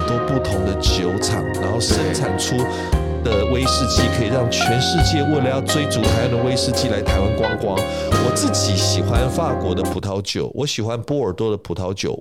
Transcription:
Already playing: upright bass D#2, tonewheel organ C4 D#4 F#4 A#5, lead electric guitar D#5
0.18 upright piano C4 F4 F#4 C5
0.51 upright piano C4 F4 F#4 A#4, closed hi-hat
0.86 upright bass F#2, upright piano C4 F4 F#4 A#4, kick, closed hi-hat
1.21 upright piano C4 F4 F#4 G#4
1.54 upright piano C4 F4 F#4 A#4, closed hi-hat
1.89 upright bass F2, upright piano C4 F4 F#4 A#4, snare, closed hi-hat
2.23 upright piano C4 F4 F#4 A#4 F#5
2.58 upright piano C4 F4 F#4 A#4 A#5, closed hi-hat
2.92 upright bass D#2, clean electric guitar D#3 C#4 G4 C5, tonewheel organ F3 A#3 C#4 G4, upright piano C#4 F4 G4 C5, kick, closed hi-hat
3.27 upright piano C#4 F4 G4 C#5
3.32 lead electric guitar C#5
3.61 upright piano C#4 F4 G4 C5, closed hi-hat
3.65 lead electric guitar D#5
3.96 upright bass F2, clean electric guitar D#3 C#4 G4 C5, upright piano C#4 F4 G4 C5, snare, closed hi-hat
4.00 lead electric guitar D#5
4.30 upright piano C#4 F4 G4 C5
4.61 upright piano C#4 F4 G4, lead electric guitar F5
4.65 upright piano C#5, lead electric guitar F#5, closed hi-hat
4.98 upright bass G2, upright piano C#4 F4 G4 C5, lead electric guitar F#5, kick, closed hi-hat
5.33 upright piano C#4 F4 G4 A#4
5.67 upright piano C#4 F4 G4 C5, lead electric guitar D#5, closed hi-hat
6.03 upright bass F2, upright piano C#4 F4 G4 C#5, clean electric guitar C#4 G4 C5, lead electric guitar C#5, snare, closed hi-hat
6.07 clean electric guitar D#3
6.37 upright piano C#4 F4 G4 C5
6.71 upright piano C#4 F4 G4 C5, snare, closed hi-hat
7.06 upright bass D#2, upright piano C#4 F4 G4 C5, lead electric guitar C#5, kick, closed hi-hat
7.10 tonewheel organ G3 C#4 D#4 F4
7.41 upright piano C#4 F4 G4 C5, lead electric guitar B4
7.75 upright piano C#4 F4 G4 C5, lead electric guitar C#5, closed hi-hat
8.11 upright bass G2, clean electric guitar D#3 C#4 G4 C5, upright piano C#4 F4 G4 A#4, lead electric guitar D#5, snare, closed hi-hat
8.45 upright piano C#4 F4 G4 C5
8.79 upright piano C#4 F4 G4 C5, closed hi-hat
9.15 upright bass F2, upright piano C#4 F4 G4 C#5, kick, closed hi-hat
9.48 upright piano C#4 F4 G4 C5
9.82 upright piano C#4 F4 G4 C5, closed hi-hat

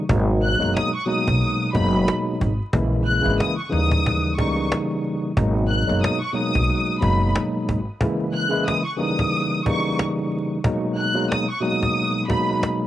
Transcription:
0.09 upright bass G#1, tine electric piano B2 F#3 G#3 A#3 D#4, cajon bass
0.42 violin section F#6, cajon slap
0.59 upright bass F#1, tine electric piano B2 F#3 G#3 A#3 D#4
0.77 violin section D#6, cajon slap
0.95 violin section C#6
1.05 tine electric piano B2 F#3 G#3 A#3 D#4, violin section D#6, cajon slap
1.28 upright bass B1, cajon bass
1.42 cajon slap
1.73 upright bass F#1, tine electric piano B2 F#3 G#3 A#3 D#4, violin section B5, cajon bass
2.08 cajon slap
2.41 upright bass G#1, cajon bass
2.73 upright bass A#1, tine electric piano C#3 E3 G#3 A#3 E4, cajon bass
2.93 cajon slap
3.05 violin section F#6, cajon slap
3.22 upright bass G#1, tine electric piano C#3 E3 G#3 A#3 E4
3.40 violin section D#6, cajon slap
3.58 violin section C#6
3.70 upright bass D#2, tine electric piano C#3 E3 G3 A#3 D#4, violin section D#6
3.91 cajon bass
4.06 cajon bass
4.37 upright bass C#2, tine electric piano C#3 E3 G3 A#3 D#4, violin section C#6, cajon bass
4.72 cajon slap
4.92 cajon slap
5.04 cajon slap
5.36 upright bass G#1, tine electric piano B2 F#3 G#3 A#3 D#4, cajon bass
5.69 violin section F#6, cajon slap
5.86 upright bass F#1, tine electric piano B2 F#3 G#3 A#3 D#4
6.03 violin section D#6, cajon slap
6.22 violin section C#6
6.33 tine electric piano B2 F#3 G#3 A#3 D#4, violin section D#6, cajon slap
6.55 upright bass B1, cajon bass
6.70 cajon slap
7.00 upright bass F#1, tine electric piano B2 F#3 G#3 A#3 D#4, violin section B5, cajon bass
7.35 cajon slap
7.69 upright bass G#1, cajon bass
8.01 tine electric piano C#3 E3 G#3 A#3 E4, cajon bass
8.20 cajon slap
8.33 violin section F#6, cajon slap
8.49 tine electric piano C#3 E3 G#3 A#3 E4
8.67 violin section D#6, cajon slap
8.85 violin section C#6
8.97 tine electric piano C#3 E3 G3 A#3 D#4, violin section D#6, cajon slap
9.19 cajon bass
9.33 cajon slap
9.65 tine electric piano C#3 E3 G3 A#3 D#4, violin section C#6, cajon bass
9.99 cajon slap
10.19 cajon slap
10.32 cajon slap
10.64 tine electric piano B2 F#3 G#3 A#3 D#4, cajon bass
10.97 violin section F#6, cajon slap
11.14 tine electric piano B2 F#3 G#3 A#3 D#4
11.31 violin section D#6, cajon slap
11.50 violin section C#6
11.60 tine electric piano B2 F#3 G#3 A#3 D#4, violin section D#6, cajon slap
11.83 cajon bass
11.97 cajon slap
12.28 tine electric piano B2 F#3 G#3 A#3 D#4, violin section B5, cajon bass
12.63 cajon slap

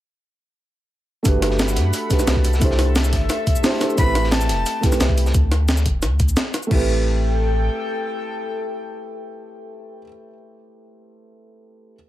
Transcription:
1.23 sub bass G1, felt piano A3 D4 F#4 G4, analog synth pad A4 F#5 B5, kick, closed hi-hat, cabasa
1.28 felt piano B4
1.42 snare, closed hi-hat
1.51 snare
1.59 snare, closed hi-hat, cabasa
1.68 cabasa
1.76 sub bass G2, snare, closed hi-hat
1.94 closed hi-hat, cabasa
2.09 felt piano A3 D4 F#4 G4 B4, kick, snare, closed hi-hat, cabasa
2.19 snare, closed hi-hat, cabasa
2.27 sub bass C2, snare, closed hi-hat, cabasa
2.36 kick
2.44 analog synth pad E5, closed hi-hat, cabasa
2.53 snare, cabasa
2.59 sub bass C2, felt piano A3 D4 E4 G4, kick, closed hi-hat, cabasa
2.64 felt piano C5
2.71 snare
2.79 snare, closed hi-hat
2.96 snare, closed hi-hat, cabasa
3.04 cabasa
3.13 sub bass G1, kick, snare, closed hi-hat
3.29 snare, closed hi-hat, cabasa
3.47 kick, closed hi-hat, cabasa
3.56 cabasa
3.63 felt piano A3 D4 E4 G4 C5, snare, closed hi-hat, open hi-hat, cabasa
3.80 felt piano A3 D4 E4 G4 C5, snare, closed hi-hat, cabasa
3.90 cabasa
3.95 sub bass A1, felt piano A3 C4 E4 G4, analog synth pad G5, flute B5, kick, closed hi-hat, cabasa
4.01 felt piano B4
4.15 snare, closed hi-hat
4.24 snare
4.31 flute A5, snare, closed hi-hat, cabasa
4.41 cabasa
4.49 sub bass E1, snare, closed hi-hat
4.66 closed hi-hat, cabasa
4.81 felt piano A3 C4 E4 G4, kick, snare, closed hi-hat, cabasa
4.86 felt piano B4
4.92 snare, closed hi-hat, cabasa
5.00 sub bass C2, snare, closed hi-hat, cabasa
5.09 kick
5.17 closed hi-hat, cabasa
5.26 snare, cabasa
5.35 sub bass D2, kick, closed hi-hat, cabasa
5.52 snare, closed hi-hat
5.69 snare, closed hi-hat, cabasa
5.77 cabasa
5.86 sub bass D1, kick, closed hi-hat
6.02 sub bass D2, snare, closed hi-hat, cabasa
6.20 kick, closed hi-hat, cabasa
6.29 cabasa
6.37 snare, closed hi-hat, cabasa
6.54 snare, closed hi-hat, cabasa
6.63 felt piano A3, cabasa
6.69 sub bass A1, felt piano C4 E4 G4, analog synth pad A4 G5, kick, crash
6.75 felt piano B4

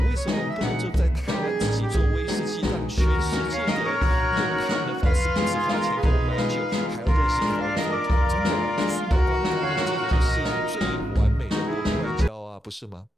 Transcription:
0.00 accordion B4
0.17 accordion C#5
0.27 upright piano F#3 G#3 B3 D#4, snare, closed hi-hat
0.33 accordion D#5
0.49 accordion E5
0.60 upright bass A#1, upright piano F#3 G#3 B3 D#4, accordion F#5, snare, closed hi-hat
0.94 upright bass D#2, kick, closed hi-hat
1.27 upright piano G3 A#3 C#4 D#4, accordion G4, snare, closed hi-hat
1.42 accordion G#4
1.60 upright bass A1, upright piano G3 A#3 C#4 D#4, snare, closed hi-hat
1.83 accordion G4
1.92 upright bass G#1, accordion G#4, kick, closed hi-hat
2.28 upright piano F#3 G#3 B3 D#4, snare, closed hi-hat
2.63 upright bass A#1, upright piano F#3 G#3 B3 D#4, snare, closed hi-hat
2.97 upright bass D#2, violin C#4, accordion F#4 A#4, kick, closed hi-hat
3.32 upright piano F#3 A#3 C#4 D#4, snare, closed hi-hat
3.52 accordion C#5 F5
3.67 upright piano F#3 A#3 C#4 D#4, accordion A#4 D#5, snare, closed hi-hat
3.84 accordion A#4 C#5
4.01 upright bass A#1, violin F#4, kick, closed hi-hat
4.36 upright piano F#3 A#3 C#4 D#4, snare, closed hi-hat
4.69 upright piano F#3 A#3 C#4 D#4, snare, closed hi-hat
5.03 upright bass F2, violin F4, accordion B4 F5, kick, closed hi-hat
5.36 upright piano G#3 B3 D#4 F4, snare, closed hi-hat
5.54 accordion F4 G#4
5.69 upright piano G#3 B3 D#4 F4, accordion F4 A#4, snare, closed hi-hat
5.97 accordion G#4 B4
6.02 upright bass B2, violin D#4, accordion G#4 B4, kick, closed hi-hat
6.30 accordion B4 D#5
6.37 upright piano G#3 B3 D#4 F4, accordion B4 F5, snare, closed hi-hat
6.72 upright piano G#3 B3 D#4 F4, snare, closed hi-hat
7.07 upright bass A#1, violin D4, accordion F4 A#4, kick, closed hi-hat
7.41 upright piano G#3 A#3 D4 F4, snare, closed hi-hat
7.60 accordion D5 F5
7.76 upright piano G#3 A#3 D4 F4, accordion A#4 D#5, snare, closed hi-hat
7.91 accordion A#4 D5
8.08 upright bass F2, violin F4, kick, closed hi-hat
8.42 upright piano G#3, violin F4, snare, closed hi-hat
8.46 upright piano A#3 D4 F4
8.77 upright piano G#3 A#3 D4 F4, snare, closed hi-hat
9.10 upright bass D#2, accordion F#4 A#4, violin F#4, kick, closed hi-hat
9.43 upright piano F#3 C#4 D#4 F4, snare, closed hi-hat
9.62 accordion C#5 F5
9.77 upright piano F#3 C#4 D#4 F4, accordion A#4 C#5, snare, closed hi-hat
9.96 accordion F#4 A#4
10.11 upright bass A#1, accordion A#4 D#5, kick, closed hi-hat
10.45 upright piano F#3 C#4 D#4 F4, violin D#4, snare, closed hi-hat
10.80 upright bass A#1, upright piano F#3 C#4 D#4 F4, snare, closed hi-hat
10.99 upright bass G#1
11.15 upright bass G#1, kick, closed hi-hat
11.50 upright piano D#3 G#3 B3 D#4, accordion D#4 F#4, snare, closed hi-hat
11.67 accordion E4 G#4
11.85 upright bass D#2, upright piano D#3 G#3 B3 D#4, snare, closed hi-hat
12.03 accordion F#4 A#4
12.18 upright bass G#1, accordion G#4 B4, kick, closed hi-hat

